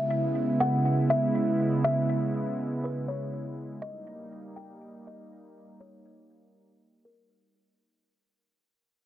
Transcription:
0, 0, Header, 1, 3, 480
1, 0, Start_track
1, 0, Tempo, 495868
1, 1783, Time_signature, 4, 2, 24, 8
1, 8764, End_track
2, 0, Start_track
2, 0, Title_t, "Kalimba"
2, 0, Program_c, 0, 108
2, 0, Note_on_c, 0, 76, 107
2, 542, Note_off_c, 0, 76, 0
2, 584, Note_on_c, 0, 78, 88
2, 1035, Note_off_c, 0, 78, 0
2, 1065, Note_on_c, 0, 76, 82
2, 1745, Note_off_c, 0, 76, 0
2, 1784, Note_on_c, 0, 76, 99
2, 2705, Note_off_c, 0, 76, 0
2, 2751, Note_on_c, 0, 71, 82
2, 2975, Note_off_c, 0, 71, 0
2, 2984, Note_on_c, 0, 73, 82
2, 3211, Note_off_c, 0, 73, 0
2, 3696, Note_on_c, 0, 75, 106
2, 4381, Note_off_c, 0, 75, 0
2, 4417, Note_on_c, 0, 79, 78
2, 4871, Note_off_c, 0, 79, 0
2, 4907, Note_on_c, 0, 75, 73
2, 5587, Note_off_c, 0, 75, 0
2, 5618, Note_on_c, 0, 73, 105
2, 6782, Note_off_c, 0, 73, 0
2, 6824, Note_on_c, 0, 70, 68
2, 7505, Note_off_c, 0, 70, 0
2, 8764, End_track
3, 0, Start_track
3, 0, Title_t, "Analog synth pad"
3, 0, Program_c, 1, 89
3, 0, Note_on_c, 1, 49, 82
3, 0, Note_on_c, 1, 56, 76
3, 0, Note_on_c, 1, 59, 77
3, 0, Note_on_c, 1, 64, 88
3, 3666, Note_off_c, 1, 49, 0
3, 3666, Note_off_c, 1, 56, 0
3, 3666, Note_off_c, 1, 59, 0
3, 3666, Note_off_c, 1, 64, 0
3, 3702, Note_on_c, 1, 58, 78
3, 3703, Note_on_c, 1, 55, 85
3, 3703, Note_on_c, 1, 63, 95
3, 7504, Note_off_c, 1, 58, 0
3, 7505, Note_off_c, 1, 55, 0
3, 7505, Note_off_c, 1, 63, 0
3, 8764, End_track
0, 0, End_of_file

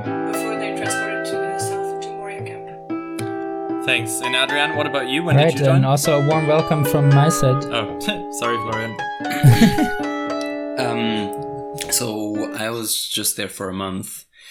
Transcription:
0, 0, Header, 1, 3, 480
1, 0, Start_track
1, 0, Tempo, 786370
1, 26, Time_signature, 4, 2, 24, 8
1, 7674, End_track
2, 0, Start_track
2, 0, Title_t, "Mandolin"
2, 0, Program_c, 0, 25
2, 0, Note_on_c, 0, 78, 59
2, 183, Note_off_c, 0, 78, 0
2, 204, Note_on_c, 0, 76, 81
2, 505, Note_off_c, 0, 76, 0
2, 524, Note_on_c, 0, 67, 69
2, 540, Note_on_c, 0, 76, 73
2, 1927, Note_off_c, 0, 67, 0
2, 1934, Note_off_c, 0, 76, 0
2, 2586, Note_on_c, 0, 83, 72
2, 2738, Note_off_c, 0, 83, 0
2, 2741, Note_on_c, 0, 81, 86
2, 3677, Note_off_c, 0, 81, 0
2, 3692, Note_on_c, 0, 76, 83
2, 3850, Note_on_c, 0, 74, 82
2, 3852, Note_off_c, 0, 76, 0
2, 4010, Note_off_c, 0, 74, 0
2, 4022, Note_on_c, 0, 74, 73
2, 4177, Note_off_c, 0, 74, 0
2, 4182, Note_on_c, 0, 71, 79
2, 4337, Note_off_c, 0, 71, 0
2, 4341, Note_on_c, 0, 59, 64
2, 4345, Note_on_c, 0, 68, 81
2, 4631, Note_off_c, 0, 59, 0
2, 4646, Note_off_c, 0, 68, 0
2, 5151, Note_on_c, 0, 85, 88
2, 5302, Note_off_c, 0, 85, 0
2, 5326, Note_on_c, 0, 83, 71
2, 5470, Note_off_c, 0, 83, 0
2, 5487, Note_on_c, 0, 80, 59
2, 5631, Note_off_c, 0, 80, 0
2, 5644, Note_on_c, 0, 78, 72
2, 5789, Note_off_c, 0, 78, 0
2, 5810, Note_on_c, 0, 80, 81
2, 5952, Note_off_c, 0, 80, 0
2, 5970, Note_on_c, 0, 78, 78
2, 6112, Note_off_c, 0, 78, 0
2, 6124, Note_on_c, 0, 76, 75
2, 6269, Note_off_c, 0, 76, 0
2, 6286, Note_on_c, 0, 76, 80
2, 7211, Note_off_c, 0, 76, 0
2, 7674, End_track
3, 0, Start_track
3, 0, Title_t, "Steel-string acoustic guitar"
3, 0, Program_c, 1, 25
3, 23, Note_on_c, 1, 45, 60
3, 28, Note_on_c, 1, 52, 56
3, 34, Note_on_c, 1, 61, 58
3, 36, Note_on_c, 1, 64, 52
3, 41, Note_on_c, 1, 67, 58
3, 343, Note_off_c, 1, 64, 0
3, 346, Note_on_c, 1, 64, 51
3, 469, Note_off_c, 1, 45, 0
3, 501, Note_on_c, 1, 45, 64
3, 804, Note_off_c, 1, 67, 0
3, 807, Note_on_c, 1, 67, 62
3, 948, Note_off_c, 1, 45, 0
3, 976, Note_on_c, 1, 45, 65
3, 1425, Note_off_c, 1, 45, 0
3, 1454, Note_on_c, 1, 45, 60
3, 1764, Note_off_c, 1, 64, 0
3, 1767, Note_on_c, 1, 64, 60
3, 1904, Note_off_c, 1, 45, 0
3, 1917, Note_off_c, 1, 67, 0
3, 1925, Note_off_c, 1, 61, 0
3, 1943, Note_on_c, 1, 45, 69
3, 1946, Note_on_c, 1, 67, 60
3, 2251, Note_off_c, 1, 64, 0
3, 2254, Note_on_c, 1, 64, 55
3, 2388, Note_off_c, 1, 45, 0
3, 2426, Note_on_c, 1, 45, 70
3, 2729, Note_off_c, 1, 67, 0
3, 2737, Note_on_c, 1, 67, 54
3, 2869, Note_off_c, 1, 45, 0
3, 2894, Note_on_c, 1, 45, 74
3, 3343, Note_off_c, 1, 45, 0
3, 3375, Note_on_c, 1, 45, 61
3, 3679, Note_off_c, 1, 64, 0
3, 3682, Note_on_c, 1, 64, 59
3, 3824, Note_off_c, 1, 45, 0
3, 3843, Note_off_c, 1, 67, 0
3, 3855, Note_on_c, 1, 40, 65
3, 3860, Note_on_c, 1, 68, 65
3, 3862, Note_off_c, 1, 52, 0
3, 4164, Note_off_c, 1, 64, 0
3, 4166, Note_on_c, 1, 62, 52
3, 4305, Note_off_c, 1, 40, 0
3, 4338, Note_on_c, 1, 40, 65
3, 4646, Note_off_c, 1, 68, 0
3, 4649, Note_on_c, 1, 68, 55
3, 4786, Note_off_c, 1, 40, 0
3, 4814, Note_on_c, 1, 40, 73
3, 5265, Note_off_c, 1, 40, 0
3, 5292, Note_on_c, 1, 40, 61
3, 5609, Note_off_c, 1, 62, 0
3, 5616, Note_on_c, 1, 62, 55
3, 5744, Note_off_c, 1, 40, 0
3, 5761, Note_off_c, 1, 68, 0
3, 5764, Note_off_c, 1, 62, 0
3, 5779, Note_on_c, 1, 40, 60
3, 5783, Note_on_c, 1, 68, 58
3, 6098, Note_on_c, 1, 62, 56
3, 6228, Note_off_c, 1, 40, 0
3, 6264, Note_on_c, 1, 40, 68
3, 6576, Note_off_c, 1, 68, 0
3, 6583, Note_on_c, 1, 68, 64
3, 6711, Note_off_c, 1, 40, 0
3, 6753, Note_on_c, 1, 40, 71
3, 7195, Note_off_c, 1, 40, 0
3, 7225, Note_on_c, 1, 40, 54
3, 7528, Note_off_c, 1, 62, 0
3, 7535, Note_on_c, 1, 62, 54
3, 7671, Note_off_c, 1, 40, 0
3, 7674, Note_off_c, 1, 62, 0
3, 7674, Note_off_c, 1, 68, 0
3, 7674, End_track
0, 0, End_of_file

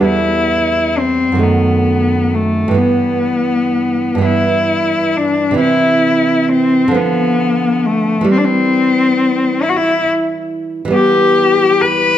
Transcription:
0, 0, Header, 1, 3, 480
1, 0, Start_track
1, 0, Key_signature, 1, "minor"
1, 0, Tempo, 916031
1, 21, Time_signature, 6, 3, 24, 8
1, 1462, Tempo, 963082
1, 2422, Tempo, 903614
1, 3862, Tempo, 875912
1, 6466, End_track
2, 0, Start_track
2, 0, Title_t, "Cello"
2, 0, Program_c, 0, 42
2, 29, Note_on_c, 0, 64, 63
2, 514, Note_on_c, 0, 60, 59
2, 521, Note_off_c, 0, 64, 0
2, 749, Note_on_c, 0, 59, 53
2, 756, Note_off_c, 0, 60, 0
2, 1226, Note_on_c, 0, 57, 50
2, 1234, Note_off_c, 0, 59, 0
2, 1458, Note_on_c, 0, 59, 55
2, 1466, Note_off_c, 0, 57, 0
2, 2185, Note_off_c, 0, 59, 0
2, 2188, Note_on_c, 0, 64, 62
2, 2662, Note_on_c, 0, 62, 57
2, 2670, Note_off_c, 0, 64, 0
2, 2888, Note_off_c, 0, 62, 0
2, 2891, Note_on_c, 0, 64, 61
2, 3366, Note_off_c, 0, 64, 0
2, 3377, Note_on_c, 0, 60, 63
2, 3621, Note_on_c, 0, 59, 63
2, 3628, Note_off_c, 0, 60, 0
2, 4099, Note_on_c, 0, 57, 61
2, 4107, Note_off_c, 0, 59, 0
2, 4342, Note_off_c, 0, 57, 0
2, 4345, Note_on_c, 0, 60, 69
2, 4381, Note_on_c, 0, 62, 60
2, 4389, Note_off_c, 0, 60, 0
2, 4418, Note_on_c, 0, 60, 72
2, 4426, Note_off_c, 0, 62, 0
2, 5069, Note_on_c, 0, 64, 67
2, 5077, Note_off_c, 0, 60, 0
2, 5103, Note_on_c, 0, 66, 54
2, 5112, Note_off_c, 0, 64, 0
2, 5143, Note_on_c, 0, 64, 71
2, 5151, Note_off_c, 0, 66, 0
2, 5311, Note_off_c, 0, 64, 0
2, 5791, Note_on_c, 0, 67, 82
2, 6266, Note_on_c, 0, 71, 102
2, 6274, Note_off_c, 0, 67, 0
2, 6466, Note_off_c, 0, 71, 0
2, 6466, End_track
3, 0, Start_track
3, 0, Title_t, "Nylon-string guitar"
3, 0, Program_c, 1, 24
3, 0, Note_on_c, 1, 40, 38
3, 0, Note_on_c, 1, 55, 31
3, 0, Note_on_c, 1, 59, 30
3, 690, Note_off_c, 1, 40, 0
3, 692, Note_on_c, 1, 42, 40
3, 708, Note_on_c, 1, 51, 31
3, 709, Note_off_c, 1, 55, 0
3, 717, Note_off_c, 1, 59, 0
3, 726, Note_on_c, 1, 57, 33
3, 1402, Note_off_c, 1, 42, 0
3, 1404, Note_on_c, 1, 43, 44
3, 1418, Note_off_c, 1, 51, 0
3, 1421, Note_on_c, 1, 52, 33
3, 1429, Note_off_c, 1, 57, 0
3, 1438, Note_on_c, 1, 59, 35
3, 2134, Note_off_c, 1, 43, 0
3, 2140, Note_on_c, 1, 43, 39
3, 2149, Note_off_c, 1, 52, 0
3, 2156, Note_on_c, 1, 52, 35
3, 2157, Note_off_c, 1, 59, 0
3, 2170, Note_on_c, 1, 59, 33
3, 2843, Note_on_c, 1, 48, 39
3, 2853, Note_off_c, 1, 43, 0
3, 2853, Note_off_c, 1, 52, 0
3, 2859, Note_on_c, 1, 52, 38
3, 2869, Note_off_c, 1, 59, 0
3, 2878, Note_on_c, 1, 60, 37
3, 3568, Note_off_c, 1, 52, 0
3, 3570, Note_on_c, 1, 50, 50
3, 3573, Note_off_c, 1, 48, 0
3, 3588, Note_on_c, 1, 53, 36
3, 3590, Note_off_c, 1, 60, 0
3, 3606, Note_on_c, 1, 59, 39
3, 4289, Note_off_c, 1, 50, 0
3, 4291, Note_on_c, 1, 52, 45
3, 4306, Note_off_c, 1, 53, 0
3, 4309, Note_on_c, 1, 55, 39
3, 4315, Note_off_c, 1, 59, 0
3, 5731, Note_off_c, 1, 52, 0
3, 5737, Note_on_c, 1, 52, 48
3, 5746, Note_off_c, 1, 55, 0
3, 5753, Note_on_c, 1, 55, 49
3, 5768, Note_on_c, 1, 59, 40
3, 6466, Note_off_c, 1, 52, 0
3, 6466, Note_off_c, 1, 55, 0
3, 6466, Note_off_c, 1, 59, 0
3, 6466, End_track
0, 0, End_of_file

